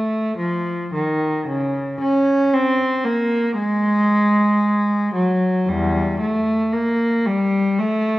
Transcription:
0.00 0.39 A3 medium
0.38 0.90 F3 medium
0.94 1.49 D#3 medium
1.48 2.01 C#3 medium
2.01 2.54 C#4 medium
2.53 3.07 C4 medium
3.04 3.59 A#3 medium
3.58 5.13 G#3 medium
5.15 5.68 F#3 medium
5.67 6.17 E2 medium
5.67 6.22 G3 medium
6.20 6.72 A3 medium
6.73 7.26 A#3 medium
7.26 7.79 G3 medium
7.79 8.19 A3 medium

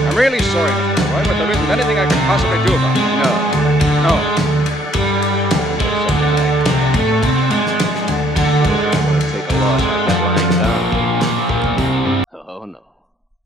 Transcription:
0.00 1.52 D5 medium
0.00 1.52 F#5 medium
0.00 1.51 A5 medium
0.11 ride medium
0.39 0.93 G2 medium
0.39 0.96 G3 medium
0.39 kick loud
0.39 ride loud
0.68 ride medium
0.97 1.23 D2 medium
0.97 1.20 D3 medium
0.97 snare loud
0.97 ride medium
1.25 1.52 G#2 medium
1.25 1.53 G#3 medium
1.25 kick loud
1.25 ride medium
1.54 2.07 D2 medium
1.54 2.10 D3 loud
1.54 3.80 D5 medium
1.54 3.80 F#5 medium
1.54 3.80 A5 medium
1.54 kick medium
1.54 ride medium
1.82 ride medium
2.10 2.37 C2 medium
2.10 2.38 C3 loud
2.10 snare loud
2.10 ride medium
2.38 2.66 A2 medium
2.38 2.66 A3 loud
2.38 kick loud
2.38 ride medium
2.67 2.94 C3 loud
2.67 2.95 C4 loud
2.67 kick loud
2.67 ride medium
2.95 3.49 G#2 medium
2.95 3.52 G#3 loud
2.95 ride medium
3.24 snare loud
3.24 ride loud
3.53 3.80 D2 medium
3.53 3.76 D3 medium
3.53 ride medium
3.80 4.08 D2 medium
3.80 4.09 D3 loud
3.80 6.08 A4 medium
3.80 6.08 D5 medium
3.80 6.08 F#5 medium
3.80 kick medium
3.80 ride medium
4.09 4.36 G#2 medium
4.09 4.38 G#3 loud
4.09 kick loud
4.09 ride medium
4.37 4.65 D2 medium
4.37 4.61 D3 medium
4.37 snare loud
4.37 ride medium
4.66 ride medium
4.93 5.48 G2 loud
4.93 5.51 G3 medium
4.93 kick loud
4.93 ride medium
5.22 ride medium
5.51 5.79 D2 medium
5.51 5.75 D3 medium
5.51 snare loud
5.51 ride medium
5.80 6.07 G#2 medium
5.80 6.08 G#3 medium
5.80 kick loud
5.80 ride medium
6.08 6.62 D2 medium
6.08 6.65 D3 loud
6.08 8.35 D5 medium
6.08 8.34 F#5 medium
6.08 8.35 A5 medium
6.08 kick medium
6.08 ride medium
6.37 ride medium
6.65 6.92 C2 loud
6.65 6.93 C3 loud
6.65 snare loud
6.65 ride medium
6.94 7.20 A2 medium
6.94 7.22 A3 medium
6.94 kick loud
6.94 ride medium
7.23 7.49 C3 loud
7.23 7.50 C4 loud
7.23 kick loud
7.23 ride medium
7.51 8.04 G#2 medium
7.51 8.07 G#3 loud
7.51 ride medium
7.66 snare soft
7.80 snare loud
7.80 ride medium
7.95 snare soft
8.08 8.35 D2 medium
8.08 8.31 D3 medium
8.08 ride medium
8.36 8.63 D2 medium
8.36 8.64 D3 loud
8.36 10.62 A4 medium
8.36 10.62 D5 medium
8.36 10.62 F#5 medium
8.36 kick medium
8.36 ride medium
8.64 8.91 G#2 medium
8.64 8.93 G#3 loud
8.64 kick loud
8.64 ride medium
8.92 9.20 D2 medium
8.92 9.17 D3 medium
8.92 snare loud
8.92 ride medium
9.21 ride medium
9.50 9.77 C2 medium
9.50 9.78 C3 medium
9.50 kick loud
9.50 ride medium
9.78 10.05 G#2 medium
9.78 10.06 G#3 medium
9.78 kick loud
9.78 ride medium
10.06 10.60 F2 medium
10.06 10.62 F3 loud
10.06 snare medium
10.36 snare medium
10.50 snare medium
10.63 10.86 A#1 medium
10.63 10.90 A#2 medium
10.63 10.91 F3 medium
10.63 10.91 A#3 medium
10.63 kick medium
10.63 open hi-hat soft
10.92 11.19 A#2 medium
10.92 11.37 A#2 medium
10.92 11.19 F3 medium
10.92 11.20 A#3 medium
10.92 kick medium
11.20 11.48 A#2 medium
11.20 11.48 F3 medium
11.20 11.49 A#3 medium
11.20 snare loud
11.20 open hi-hat soft
11.49 11.61 A#1 medium
11.49 11.76 A#2 medium
11.49 11.76 F3 medium
11.49 11.77 A#3 medium
11.49 kick medium
11.64 11.75 B1 medium
11.64 kick medium
11.77 12.00 C2 medium
11.77 12.04 C3 medium
11.77 12.05 G3 medium
11.77 12.05 C4 loud
11.77 kick medium
11.77 open hi-hat soft
12.05 12.24 G2 medium
12.05 12.24 C3 medium
12.05 12.24 G3 medium
12.05 12.24 C4 medium

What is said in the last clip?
I'm really sorry, Mr. Leroy, but there isn't anything I can possibly do about it. No, huh? No. Well, there's something I can do about it. You don't think I'm going to take a loss like that lying down, do you? Oh, no.